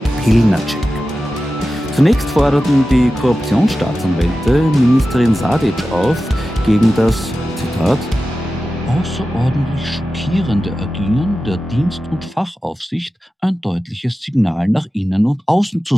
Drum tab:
CC |x---------------|----------------|----------------|--------------x-|
RD |--x-x-x-x-x-x-x-|x-x-x-x-x-x-x-x-|x-x-x-x-x-x-x-x-|x-x-x-x-x-x-x---|
SD |----o----o--o---|----o----o--o---|----o----o--o---|----o----o--o---|
BD |o-o---o---------|o-o---o---------|o-o---o---------|o-o---o-------o-|

CC |----------------|----------------|
RD |----------------|----------------|
SD |----------------|----------------|
BD |----------------|----------------|